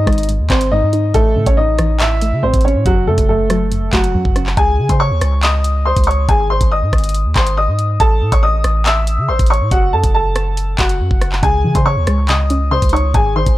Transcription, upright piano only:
0.00 0.27 D#4 medium
0.00 0.26 D#5 medium
0.50 0.69 C4 medium
0.50 0.68 C5 medium
0.71 1.12 D#4 medium
0.71 1.12 D#5 medium
1.14 1.45 A3 medium
1.14 1.45 A4 loud
1.46 1.56 C#4 medium
1.46 1.55 C#5 medium
1.57 1.98 D#4 medium
1.57 1.97 D#5 medium
2.00 2.41 E4 medium
2.00 2.40 E5 medium
2.43 2.61 C4 medium
2.43 2.61 C5 medium
2.65 2.83 C#4 medium
2.65 2.83 C#5 medium
2.86 3.04 F#3 medium
2.86 3.04 F#4 medium
3.07 3.26 A3 medium
3.07 3.25 A4 medium
3.29 3.90 A3 medium
3.29 3.89 A4 medium
3.93 4.54 F#3 medium
3.93 4.53 F#4 medium
4.57 4.88 G#4 medium
4.57 4.87 G#5 loud
4.90 4.99 C5 medium
4.90 4.98 C6 medium
5.00 5.41 C#5 medium
5.00 5.40 C#6 medium
5.43 5.83 D#5 medium
5.43 5.83 D#6 medium
5.86 6.04 C5 medium
5.86 6.04 C6 medium
6.07 6.26 C#5 medium
6.07 6.25 C#6 medium
6.29 6.47 G#4 medium
6.29 6.47 G#5 medium
6.50 6.69 C5 medium
6.50 6.68 C6 medium
6.71 7.12 D#5 medium
6.71 7.12 D#6 medium
7.36 7.54 C5 medium
7.36 7.54 C6 medium
7.57 7.98 D#5 medium
7.57 7.98 D#6 medium
8.00 8.31 A4 medium
8.00 8.30 A5 loud
8.32 8.42 C#5 medium
8.32 8.41 C#6 medium
8.43 8.84 D#5 medium
8.43 8.83 D#6 medium
8.86 9.26 E5 medium
8.86 9.26 E6 medium
9.28 9.47 C5 medium
9.28 9.47 C6 medium
9.50 9.69 C#5 medium
9.50 9.68 C#6 medium
9.72 9.90 F#4 medium
9.72 9.90 F#5 medium
9.93 10.11 A4 medium
9.93 10.11 A5 medium
10.14 10.75 A4 medium
10.14 10.75 A5 medium
10.79 11.40 F#4 medium
10.79 11.39 F#5 medium
11.43 11.74 G#4 medium
11.43 11.73 G#5 loud
11.75 11.85 C5 medium
11.75 11.84 C6 medium
11.86 12.26 C#5 medium
11.86 12.26 C#6 medium
12.28 12.69 D#5 medium
12.28 12.69 D#6 medium
12.71 12.90 C5 medium
12.71 12.89 C6 medium
12.93 13.11 C#5 medium
12.93 13.11 C#6 medium
13.15 13.33 G#4 medium
13.15 13.32 G#5 medium
13.36 13.54 C5 medium
13.36 13.54 C6 medium

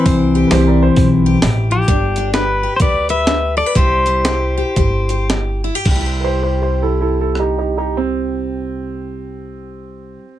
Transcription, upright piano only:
0.47 0.51 B4 medium
0.51 0.66 G4 medium
0.51 0.66 C5 medium
0.67 0.81 A#4 medium
0.67 0.82 D5 medium
0.83 1.06 C5 medium
6.20 6.41 G4 medium
6.20 6.25 B4 medium
6.24 6.42 C5 medium
6.42 6.61 G4 medium
6.42 6.61 C5 medium
6.62 6.80 G4 medium
6.62 6.81 C5 medium
6.82 6.99 E4 medium
6.82 7.00 A4 medium
7.01 7.18 E4 medium
7.01 7.20 A4 medium
7.20 7.38 E4 medium
7.20 7.39 A4 medium
7.40 7.57 D#4 medium
7.40 7.57 G4 medium
7.58 7.76 D#4 medium
7.58 7.77 G4 medium
7.78 7.95 D#4 medium
7.78 7.96 G4 medium
7.97 10.39 C4 medium

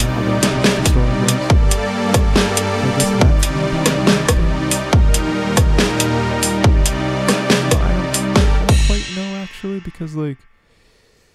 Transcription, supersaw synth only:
0.00 1.48 C2 medium
0.00 1.48 C3 medium
0.00 4.89 G3 medium
0.00 1.48 D#4 medium
0.00 4.89 D5 medium
1.50 3.20 G2 medium
1.50 3.20 A4 medium
3.21 4.91 C3 medium
4.93 6.63 D#2 medium
4.93 6.63 A#2 medium
4.93 8.32 G3 medium
4.93 6.63 A#4 medium
6.64 8.34 D5 medium
8.36 8.56 G3 medium
8.36 8.56 G4 medium
8.36 8.56 A4 medium
8.36 8.56 A#4 medium
8.36 8.56 D5 medium

